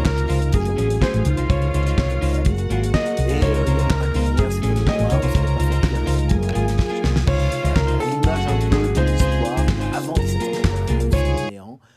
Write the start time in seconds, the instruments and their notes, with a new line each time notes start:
Already playing: tine electric piano C3 C#3 D#4 F4, french horn section D#3 G#3 D#4 F4, string section A#4 A#5
0.05 fingered electric bass C#2, grand piano A#4, kick, snare, clap
0.17 muted clean electric guitar stroke, closed hi-hat
0.28 fingered electric bass C#2, clean electric guitar D#4 F4 C5, open hi-hat
0.40 muted clean electric guitar stroke, closed hi-hat
0.53 fingered electric bass F#1, tine electric piano F#3 A3 C#4 G#4, french horn section A3 F#4 G#4, string section G#4 G#5, grand piano G#4, kick, closed hi-hat
0.64 muted clean electric guitar stroke, closed hi-hat
0.77 fingered electric bass A1, clean electric guitar A3 C#4 G#4, closed hi-hat
0.89 muted clean electric guitar stroke, closed hi-hat
1.01 clean electric guitar A3 C#4 G#4, grand piano C5, kick, snare, clap
1.13 fingered electric bass A1, muted clean electric guitar stroke, closed hi-hat
1.24 fingered electric bass C#2, tine electric piano C3 C#3 D#4 F4, french horn section D#3 G#3 D#4, string section F4 F5, muted clean electric guitar stroke, closed hi-hat
1.37 fingered electric bass C2, clean electric guitar D#4 F4 C5, closed hi-hat
1.49 fingered electric bass C#2, clean electric guitar D#4 F4 C5, grand piano C#5, kick, closed hi-hat
1.62 closed hi-hat
1.74 fingered electric bass C#2, clean electric guitar D#4 F4 C5, closed hi-hat
1.86 clean electric guitar D#4 F4 C5, closed hi-hat
1.98 fingered electric bass C2, grand piano C#5, kick, snare, clap
2.10 muted clean electric guitar stroke, closed hi-hat
2.21 fingered electric bass C#2, clean electric guitar D#4 F4 C5, open hi-hat
2.34 muted clean electric guitar stroke, closed hi-hat
2.44 fingered electric bass F#1, tine electric piano F#3 F#4 G#4 A#4, french horn section F#3 G#4 A#4, string section F#4 F#5, kick, closed hi-hat
2.58 muted clean electric guitar stroke, closed hi-hat
2.70 fingered electric bass G#1, clean electric guitar A#3 F4 G#4, closed hi-hat
2.83 muted clean electric guitar stroke, closed hi-hat
2.94 clean electric guitar A#3 F4 G#4, grand piano D#5, kick, snare, clap
3.06 muted clean electric guitar stroke, closed hi-hat
3.17 fingered electric bass C2, muted clean electric guitar stroke, closed hi-hat
3.29 clean electric guitar A#3 F4 G#4, closed hi-hat
3.41 fingered electric bass C#2, tine electric piano C3 C#3 D#4 F4, french horn section D#3 G#3 D#4, clean electric guitar D#4 F4 C5, string section A#4 A#5, grand piano C#5, kick, closed hi-hat
3.54 closed hi-hat
3.67 fingered electric bass C#2, clean electric guitar D#4 F4 C5, closed hi-hat
3.79 clean electric guitar D#4 F4 C5, closed hi-hat
3.90 fingered electric bass C#2, grand piano A#4, kick, snare, clap
4.03 muted clean electric guitar stroke, closed hi-hat
4.14 fingered electric bass C#2, clean electric guitar D#4 F4 C5, open hi-hat
4.26 muted clean electric guitar stroke, closed hi-hat
4.37 fingered electric bass F#1, tine electric piano F#3 A3 C#4 G#4, french horn section A3 F#4 G#4, string section G#4 G#5, grand piano G#4, kick, closed hi-hat
4.50 muted clean electric guitar stroke, closed hi-hat
4.62 fingered electric bass A1, clean electric guitar A3 C#4 G#4, closed hi-hat
4.75 muted clean electric guitar stroke, snare, closed hi-hat
4.86 clean electric guitar A3 C#4 G#4, grand piano D#5, kick, snare, clap
4.98 fingered electric bass A1, muted clean electric guitar stroke, closed hi-hat
5.09 fingered electric bass C#2, tine electric piano C3 C#3 D#4 E4, french horn section D#3 G#3 D#4 F4, string section A#4 A#5, grand piano C#5, muted clean electric guitar stroke, closed hi-hat
5.18 tine electric piano F4, closed hi-hat
5.22 fingered electric bass C2, clean electric guitar D#4 F4 C5
5.35 fingered electric bass C#2, clean electric guitar D#4 F4 C5, kick, closed hi-hat
5.47 closed hi-hat
5.59 fingered electric bass C#2, clean electric guitar D#4 F4 C5, closed hi-hat
5.71 clean electric guitar D#4 F4 C5, closed hi-hat
5.83 fingered electric bass C2, kick, snare, clap
5.94 muted clean electric guitar stroke, closed hi-hat
6.06 fingered electric bass C#2, clean electric guitar D#4 F4 C5, open hi-hat
6.18 muted clean electric guitar stroke, closed hi-hat
6.29 fingered electric bass F#1, tine electric piano F#3 F4 G#4 A4, french horn section F#3 G#4 A#4, string section G#4 G#5, kick, closed hi-hat
6.39 tine electric piano A#4, closed hi-hat
6.43 muted clean electric guitar stroke
6.54 fingered electric bass G#1, clean electric guitar A#3 F4 G#4, closed hi-hat
6.66 muted clean electric guitar stroke, snare, closed hi-hat
6.78 muted clean electric guitar stroke, kick, snare
6.90 clean electric guitar A#3 F4 G#4
7.02 fingered electric bass C2, clean electric guitar A#3 F4 G#4, snare
7.15 muted clean electric guitar stroke, snare
7.26 fingered electric bass C#2, tine electric piano C3 C#3 D#4 F4, french horn section D#3 G#3 D#4 F4, clean electric guitar D#4 F4 C5, string section F4 F5, grand piano C#5, kick, crash
7.40 closed hi-hat
7.51 muted clean electric guitar stroke, closed hi-hat
7.63 fingered electric bass C#2, clean electric guitar D#4 F4 C5, closed hi-hat
7.75 fingered electric bass C#2, grand piano A#4, muted clean electric guitar stroke, kick, snare, clap
7.87 clean electric guitar D#4 F4 C5, closed hi-hat
7.99 grand piano A4, muted clean electric guitar stroke, open hi-hat
8.12 muted clean electric guitar stroke, closed hi-hat
8.23 fingered electric bass F#1, tine electric piano F#3 C#4 G#4 A4, french horn section F#3 A3 F#4, string section F#4 F#5, muted clean electric guitar stroke, kick, closed hi-hat
8.36 muted clean electric guitar stroke, closed hi-hat
8.47 fingered electric bass A1, clean electric guitar A3 C#4 G#4, grand piano A4, closed hi-hat
8.60 clean electric guitar A3 C#4 G#4, closed hi-hat
8.72 fingered electric bass G#1, grand piano G#4, kick, snare, clap
8.84 muted clean electric guitar stroke, closed hi-hat
8.94 fingered electric bass C#2, tine electric piano C#3 C4 D#4 F4, french horn section C#3 C4 D#4 F4, clean electric guitar D#4 F4 C5, string section G#4 G#5, grand piano C5, closed hi-hat
9.07 muted clean electric guitar stroke, closed hi-hat
9.20 fingered electric bass C#2, clean electric guitar D#4 F4 C5, grand piano C5, kick, closed hi-hat
9.32 closed hi-hat
9.44 muted clean electric guitar stroke, closed hi-hat
9.56 fingered electric bass C#2, clean electric guitar D#4 F4 C5, closed hi-hat
9.69 muted clean electric guitar stroke, kick, snare, clap
9.80 clean electric guitar D#4 F4 C5, closed hi-hat
9.93 muted clean electric guitar stroke, open hi-hat
10.04 muted clean electric guitar stroke, closed hi-hat
10.15 fingered electric bass F#1, tine electric piano F#3 F4 G#4 A#4, french horn section F#3 F4 G#4 A#4, string section A#4 A#5, muted clean electric guitar stroke, kick, closed hi-hat
10.28 muted clean electric guitar stroke, closed hi-hat
10.40 clean electric guitar A#3 F4 G#4, closed hi-hat
10.52 clean electric guitar A#3 F4 G#4, snare, closed hi-hat
10.64 fingered electric bass F#1, kick, snare, clap
10.76 muted clean electric guitar stroke, closed hi-hat
10.88 fingered electric bass C2, clean electric guitar A#3 F4 G#4, closed hi-hat
11.00 muted clean electric guitar stroke, closed hi-hat
11.12 fingered electric bass C#2, tine electric piano C3 C#3 D#4 F4, french horn section D#3 G#3 D#4 F4, clean electric guitar D#4 F4 C5, string section G#4 G#5, grand piano C#5, kick, closed hi-hat
11.25 closed hi-hat
11.37 muted clean electric guitar stroke, closed hi-hat